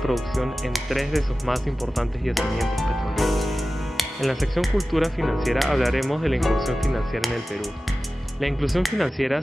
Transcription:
Already playing: analog synth bass F#1, grand piano F#3 F#4 G#4 C#5 D#5
0.17 closed hi-hat
0.34 kick, closed hi-hat
0.58 closed hi-hat
0.76 finger snap, closed hi-hat
0.99 closed hi-hat
1.15 kick, closed hi-hat
1.40 closed hi-hat
1.56 analog synth bass G#1, closed hi-hat
1.80 closed hi-hat
1.96 analog synth bass A#1, kick, closed hi-hat
2.21 analog synth bass A#1
2.36 analog synth bass A1, grand piano A3 E4 G4 B4 C5 E5, finger snap, closed hi-hat
2.61 grand piano G5, kick, closed hi-hat
2.78 analog synth bass A1, grand piano A5, kick, closed hi-hat
3.16 analog synth bass G#1, grand piano G#3 D#4 F#4 A#4, kick, closed hi-hat, crash
3.21 grand piano B4
3.41 closed hi-hat
3.59 closed hi-hat
4.00 finger snap, closed hi-hat
4.23 closed hi-hat
4.40 analog synth bass F#1, kick, closed hi-hat
4.63 analog synth bass F#1, finger snap, kick, closed hi-hat
4.80 closed hi-hat
5.04 closed hi-hat
5.20 analog synth bass G#1, grand piano G#3 D#4 F#4 A#4 B4
5.45 closed hi-hat
5.62 analog synth bass B1, finger snap, closed hi-hat
5.85 closed hi-hat
6.03 closed hi-hat
6.26 analog synth bass B1
6.40 analog synth bass E1, grand piano E3 E4 F#4, kick, closed hi-hat
6.44 grand piano G#4 C#5
6.66 closed hi-hat
6.83 kick, closed hi-hat
7.24 finger snap, closed hi-hat
7.47 closed hi-hat
7.64 analog synth bass E1, closed hi-hat
7.87 analog synth bass E1, finger snap, kick, closed hi-hat
8.04 closed hi-hat
8.28 closed hi-hat
8.46 analog synth bass G#1
8.69 kick, closed hi-hat
8.85 finger snap, closed hi-hat

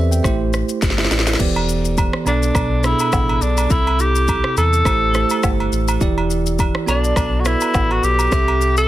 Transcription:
Already playing: sub bass E2, tine electric piano C4 G4 A4 B4 C5 D5 E5
0.11 tine electric piano E5 G5, shaker
0.23 sub bass A1, tine electric piano A3 E4 G4 C5, kick, cross-stick, shaker
0.53 cross-stick, shaker
0.69 shaker
0.82 sub bass G1, kick, snare, shaker
0.90 snare
0.98 tine electric piano C5 E5, snare
1.05 snare
1.11 sub bass A1, tine electric piano B4 D5, snare, shaker
1.19 snare
1.27 tine electric piano A4 C5, snare, shaker
1.33 snare
1.39 sub bass E1, tine electric piano E3 B3 G4 D5, kick, crash, shaker
1.56 high agogo
1.69 shaker
1.85 shaker
1.97 kick, high agogo, shaker
2.13 cross-stick
2.25 sub bass B1, tine electric piano B2 B3 D4 A4, tenor saxophone D4, high agogo, shaker
2.43 shaker
2.55 sub bass B1, kick, cross-stick, high agogo, shaker
2.82 tine electric piano B2 B3 D4 G#4, tenor saxophone E4, cross-stick, shaker
2.91 tine electric piano A4
2.99 high agogo, shaker
3.13 sub bass A1, kick, cross-stick, low woodblock, shaker
3.29 high agogo
3.42 sub bass B1, tenor saxophone D4, shaker
3.57 high agogo, shaker
3.69 sub bass C2, tine electric piano C3 C4 E4 A4, tenor saxophone E4, kick, shaker
3.87 high agogo
4.00 tenor saxophone G4, shaker
4.16 shaker
4.28 kick, high agogo, shaker
4.44 cross-stick
4.57 sub bass E2, tenor saxophone A4, high agogo, shaker
4.73 shaker
4.85 sub bass A1, tine electric piano A3 E4 G4 C5, kick, cross-stick, high agogo, shaker
5.13 tine electric piano A3 E4 G4 C5, cross-stick, shaker
5.30 high agogo, shaker
5.43 sub bass G1, kick, cross-stick, low woodblock, shaker
5.60 high agogo
5.72 sub bass A1, shaker
5.88 high agogo, shaker
6.00 sub bass E1, tine electric piano E3 E4 G4 D5, kick, shaker
6.18 high agogo
6.30 shaker
6.46 shaker
6.59 kick, high agogo, shaker
6.75 cross-stick
6.86 sub bass B1, tine electric piano B3 F#4 A4 D5, tenor saxophone D4, high agogo, shaker
7.04 shaker
7.16 sub bass B1, kick, cross-stick, high agogo, shaker
7.40 tenor saxophone F#4
7.44 tine electric piano B3 F#4 A4 B4, tenor saxophone E4, cross-stick, shaker
7.61 high agogo, shaker
7.74 sub bass A1, kick, cross-stick, low woodblock, shaker
7.91 tenor saxophone F#4, high agogo
8.03 sub bass B1, tenor saxophone G4, shaker
8.19 high agogo, shaker
8.31 sub bass C2, tine electric piano C4 G4 A4 E5, kick, cross-stick, shaker
8.48 high agogo
8.61 shaker
8.77 tenor saxophone A4, shaker

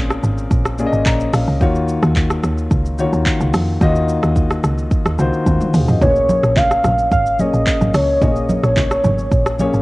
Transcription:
Already playing: log drum bass A#1, grand piano A#2 A#3 C4 C#4 G#4 A#4 C5
0.10 cross-stick, shaker
0.23 log drum bass G#1, shaker
0.38 shaker
0.51 log drum bass A#1, kick, shaker
0.65 cross-stick, shaker
0.78 grand piano A#2 A#3 C#4 G#4 D5, shaker
0.86 grand piano D#5
0.93 log drum bass G#1, shaker
1.06 log drum bass A#1, grand piano A#5, kick, clap, shaker
1.20 shaker
1.34 log drum bass A#1, grand piano F5, cross-stick, open hi-hat, shaker
1.48 log drum bass C#2
1.61 log drum bass D#2, grand piano D#3 A#3 F4 F#4 C#5, kick, shaker
1.75 shaker
1.89 shaker
2.03 log drum bass D#2, cross-stick, shaker
2.16 kick, clap, shaker
2.30 cross-stick, shaker
2.44 log drum bass D#2, cross-stick, shaker
2.58 shaker
2.71 log drum bass C#2, kick, shaker
2.86 shaker
2.99 grand piano D#3 A#3 F4 F#4 C#5, shaker
3.13 log drum bass D#2, shaker
3.26 kick, clap, shaker
3.41 log drum bass C#2, shaker
3.54 log drum bass F2, cross-stick, open hi-hat, shaker
3.81 log drum bass D#2, grand piano D#3 A#3 F4 F#4 D#5, kick, shaker
3.96 shaker
4.09 shaker
4.23 log drum bass D#2, cross-stick, shaker
4.36 kick, shaker
4.51 cross-stick, shaker
4.64 log drum bass C#2, cross-stick, shaker
4.78 shaker
4.91 kick, shaker
5.06 log drum bass D#2, cross-stick, shaker
5.19 log drum bass C#2, grand piano D#3 A#3 F4 F#4 C5, shaker
5.33 shaker
5.46 log drum bass D#2, grand piano A#4, kick, high tom, shaker
5.61 mid tom, shaker
5.74 log drum bass D#2, grand piano G#4 F5, mid tom, open hi-hat, shaker
5.88 log drum bass F2, grand piano F#4 D#5, floor tom, shaker
6.01 log drum bass A#1, grand piano A#2 A#3 C#4 G#4 B4, soft synth lead C#5, kick, low conga, shaker
6.09 grand piano C#5
6.16 shaker
6.29 high conga, shaker
6.43 log drum bass A#1, cross-stick, shaker
6.56 soft synth lead F5, kick, clap, low conga, shaker
6.71 cross-stick, shaker
6.84 log drum bass A#1, cross-stick, high conga, low conga, shaker
6.98 shaker
7.11 log drum bass G#1, soft synth lead F5, kick, shaker
7.26 shaker
7.39 grand piano A#2 A#3 C#4 G#4 C#5, soft synth lead D#5, high conga, shaker
7.53 log drum bass A#1, shaker
7.66 kick, clap, shaker
7.81 log drum bass G#1, high conga, shaker
7.94 log drum bass C#2, soft synth lead C#5, cross-stick, open hi-hat, shaker
8.22 log drum bass A#1, grand piano A#2 A#3 C#4 G#4 C#5, soft synth lead D#5, kick, low conga, shaker
8.36 shaker
8.49 high conga, shaker
8.63 log drum bass A#1, soft synth lead C#5, cross-stick, shaker
8.76 kick, clap, low conga, shaker
8.91 cross-stick, shaker
9.04 log drum bass G#1, high conga, low conga, shaker
9.18 shaker
9.32 log drum bass A#1, kick, shaker
9.46 cross-stick, shaker
9.59 grand piano A#2 A#3 C#4 G#4 C#5, high conga, shaker
9.74 log drum bass G#1, shaker

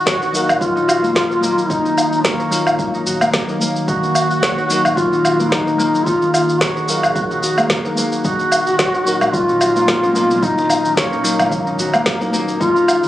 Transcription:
Already playing: ambient pad D#3 A#3, harp D#4, duduk F#4
0.06 sub bass A#1, harp C#5, kick, snare, shaker
0.21 harp D#4, shaker
0.32 tine electric piano F#3 A#3 D#4 A#4 F5, shaker
0.49 sub bass A#1, low woodblock, shaker
0.60 duduk F4, kick, shaker
0.76 harp D#4, shaker
0.82 ambient pad F#3
0.88 harp F#4, low woodblock, shaker
1.03 harp A#3, shaker
1.15 harp A#3, kick, snare, shaker
1.31 harp D#4, shaker
1.42 tine electric piano F#3 A#3 D#4 F4 A#4, harp A#3, shaker
1.58 shaker
1.69 sub bass D#1, duduk D#4, harp D#4, kick, shaker
1.85 harp D#4, shaker
1.98 low woodblock, shaker
2.13 shaker
2.23 sub bass A#1, duduk A#3, harp C#5, kick, snare, shaker
2.40 harp D#4, shaker
2.51 tine electric piano F#3 A#3 D#4 F4 A#4, shaker
2.67 sub bass A#1, low woodblock, shaker
2.79 sub bass G#1, kick, shaker
2.94 harp D#4, shaker
3.06 sub bass A#1, harp F#4, shaker
3.21 harp A#3, low woodblock, shaker
3.33 sub bass D#1, harp A#3, kick, snare, shaker
3.47 tine electric piano F#3 A#3 D#4 A#4 F5, harp D#4, shaker
3.61 harp A#3, shaker
3.76 shaker
3.88 sub bass D#1, harp D#4, duduk F#4, kick, shaker
4.03 harp D#4, shaker
4.15 low woodblock, shaker
4.31 shaker
4.43 sub bass A#1, harp C#5, kick, snare, shaker
4.58 harp D#4, shaker
4.68 tine electric piano F#3 A#3 D#4 F5, shaker
4.73 tine electric piano A#4
4.85 sub bass A#1, low woodblock, shaker
4.97 duduk F4, kick, shaker
5.12 harp D#4, shaker
5.25 harp F#4, low woodblock, shaker
5.39 harp A#3, shaker
5.48 duduk D#4, ambient pad G#4
5.52 harp A#3, kick, snare, shaker
5.67 harp D#4, shaker
5.78 tine electric piano F#3 A#3 D#4 F4 A#4, harp A#3, shaker
5.95 shaker
6.06 sub bass D#1, harp D#4, duduk F4, kick, shaker
6.21 harp D#4, shaker
6.33 duduk F4, low woodblock, shaker
6.49 shaker
6.61 sub bass A#1, duduk F#4, harp C#5, kick, snare, shaker
6.76 harp D#4, shaker
6.88 tine electric piano F#3 A#3 D#4 A#4 F5, shaker
7.03 sub bass A#1, low woodblock, shaker
7.16 kick, shaker
7.31 harp D#4, shaker
7.43 harp F#4, shaker
7.58 harp A#3, low woodblock, shaker
7.70 sub bass F#1, harp A#3, kick, snare, shaker
7.85 tine electric piano F#3 A#3 D#4 A#4 F5, harp D#4, shaker
7.97 harp A#3, shaker
8.12 shaker
8.24 sub bass D#1, ambient pad A#2, harp D#4, duduk F#4, kick, shaker
8.39 harp D#4, shaker
8.51 ambient pad F#3, low woodblock, shaker
8.64 ambient pad D#4, high conga, shaker
8.73 ambient pad C#4
8.79 sub bass A#1, harp C#5, kick, snare, shaker
8.94 harp D#4, shaker
9.04 tine electric piano F#3 A#3 D#4 A#4, shaker
9.21 sub bass A#1, low conga, low woodblock, shaker
9.34 duduk F4, kick, shaker
9.48 harp D#4, high conga, shaker
9.61 harp F#4, low woodblock, shaker
9.76 harp A#3, shaker
9.88 harp A#3, kick, snare, shaker
10.03 harp D#4, low conga, shaker
10.15 tine electric piano F#3 A#3 B3 D#4 A#4, harp A#3, shaker
10.31 muted conga, low conga, shaker
10.43 sub bass D#1, duduk D#4, harp D#4, kick, shaker
10.58 harp D#4, muted conga, shaker
10.69 muted conga, low woodblock, shaker
10.85 high conga, shaker
10.97 sub bass A#1, duduk A#3, harp C#5, kick, snare, shaker
11.12 harp D#4, shaker
11.23 tine electric piano F#3 A#3 D#4 A#4, shaker
11.39 sub bass A#1, muted conga, low conga, low woodblock, shaker
11.52 sub bass G#1, kick, shaker
11.67 harp D#4, shaker
11.79 sub bass A#1, harp F#4, high conga, shaker
11.94 harp A#3, low woodblock, shaker
12.06 sub bass D#1, harp A#3, kick, snare, shaker
12.20 tine electric piano F#3 A#3 D#4 A#4, harp D#4, shaker
12.33 harp A#3, muted conga, high conga, shaker
12.48 shaker
12.60 sub bass D#1, ambient pad C#3, harp D#4, duduk F4, kick, shaker
12.75 harp D#4, shaker
12.88 ambient pad G#3, low woodblock, shaker
13.03 high conga, shaker

